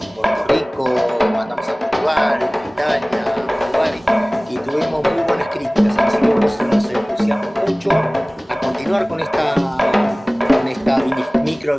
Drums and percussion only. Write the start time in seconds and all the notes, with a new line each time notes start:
0.00 bombo rim, bombo low, low conga, djembe bass, shekere
0.13 high conga, shekere
0.24 bombo rim, cowbell, djembe slap, high conga
0.49 cowbell, djembe slap, djembe tone, low conga
0.73 bombo low, djembe slap, high conga, djembe bass
0.86 bombo rim, djembe slap, djembe tone, high conga, shekere
0.96 cowbell, djembe slap, low conga, shekere
1.09 djembe slap
1.20 bombo rim, djembe slap, djembe tone, high conga
1.34 bombo rim, bombo low, cowbell, djembe bass
1.45 djembe slap, low conga
1.57 bombo rim, djembe tone
1.68 djembe slap, shekere
1.81 cowbell, djembe slap, djembe tone
1.93 bombo rim, bombo low, djembe slap, djembe bass, low conga, shekere
2.07 high conga, shekere
2.17 bombo rim, cowbell, djembe slap, high conga
2.30 djembe tone
2.41 cowbell, djembe slap, djembe tone, low conga
2.54 djembe slap
2.65 bombo low, djembe slap, high conga, djembe bass
2.78 bombo rim, djembe slap, high conga, shekere
2.89 cowbell, djembe tone, low conga, shekere
3.02 djembe slap
3.13 bombo rim, djembe slap, djembe tone, high conga
3.26 bombo rim, bombo low, cowbell, djembe slap, djembe bass
3.37 djembe slap, djembe tone, low conga
3.49 bombo rim, djembe slap
3.61 djembe slap, shekere
3.74 cowbell, djembe slap, djembe tone
3.84 bombo low, djembe tone, high conga, djembe bass, low conga, shekere
3.99 djembe slap
4.08 bombo rim, cowbell, djembe slap, djembe tone, high conga
4.22 djembe slap
4.32 cowbell, djembe tone, low conga
4.46 shekere
4.56 bombo low, djembe slap, djembe tone, high conga, djembe bass
4.68 bombo rim, shekere
4.80 bombo rim, cowbell, high conga, djembe tone, low conga, shekere
5.04 djembe slap, djembe tone, high conga
5.17 bombo rim, bombo low, cowbell, djembe slap, djembe bass
5.28 djembe slap, low conga, shekere
5.41 bombo rim
5.51 bombo rim, djembe slap
5.64 cowbell, djembe tone
5.76 bombo low, djembe slap, djembe tone, high conga, djembe bass, low conga, shekere
5.83 djembe tone
5.88 djembe slap, djembe tone, high conga
5.96 bombo rim, djembe slap, djembe tone
6.00 cowbell, high conga, djembe tone
6.07 djembe slap
6.12 bombo rim, djembe tone
6.19 djembe tone
6.24 cowbell, djembe slap, djembe tone, low conga, djembe bass
6.31 djembe tone
6.37 djembe tone
6.42 djembe slap
6.47 bombo low, djembe slap, shekere
6.60 bombo rim, djembe tone
6.71 cowbell, djembe bass, low conga, shekere
6.84 djembe tone, shekere
6.94 djembe slap, djembe tone, high conga, shekere
7.08 bombo low, cowbell
7.18 low conga, djembe bass
7.31 bombo rim, djembe slap, djembe tone, high conga
7.42 djembe slap, djembe tone, shekere
7.56 cowbell, djembe slap, high conga
7.66 bombo low, djembe slap, high conga, low conga, djembe bass, shekere
7.80 djembe slap, djembe tone, high conga
7.90 bombo rim, cowbell, djembe slap, high conga
8.03 bombo rim, djembe tone
8.14 cowbell, djembe slap, djembe tone, djembe bass, low conga
8.37 bombo low, djembe slap, shekere
8.51 bombo rim, djembe tone
8.62 cowbell, djembe tone, low conga, djembe bass, shekere
8.75 djembe slap, shekere
8.85 djembe slap, high conga, djembe tone
8.98 bombo low, cowbell
9.09 djembe bass, low conga
9.21 bombo rim, djembe slap, djembe tone, high conga
9.33 djembe slap, shekere
9.46 cowbell, djembe slap, high conga
9.55 bombo low, djembe slap, high conga, djembe bass, low conga, shekere
9.70 high conga
9.79 bombo rim, cowbell, djembe slap, high conga
9.93 bombo rim, djembe slap
10.04 cowbell, djembe tone, djembe bass, low conga
10.27 bombo low, djembe slap, shekere
10.40 bombo rim, djembe slap, djembe tone
10.51 cowbell, djembe slap, djembe bass, low conga, shekere
10.66 shekere
10.75 djembe slap, djembe tone, high conga, shekere
10.88 bombo low, cowbell
10.98 djembe slap, djembe bass, low conga
11.11 bombo rim, djembe slap, djembe tone, high conga
11.22 djembe slap, shekere
11.34 cowbell, djembe slap, high conga
11.45 bombo rim, bombo low, djembe bass, low conga, shekere
11.58 djembe tone, high conga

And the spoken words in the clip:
Puerto Rico, mandamos a Portugal, Italia, Uruguay y tuvimos muy buenas críticas. Así que bueno, eso nos entusiasmó mucho a continuar con esta, con esta micro